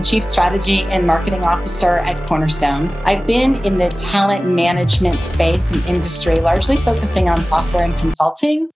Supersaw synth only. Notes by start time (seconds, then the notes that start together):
Already playing: A4
0.03 G3 D4 B4
1.66 D3 F5
3.30 E3 A#3 G4 E5
4.11 C3 C4
4.93 D3 A3 A4 D5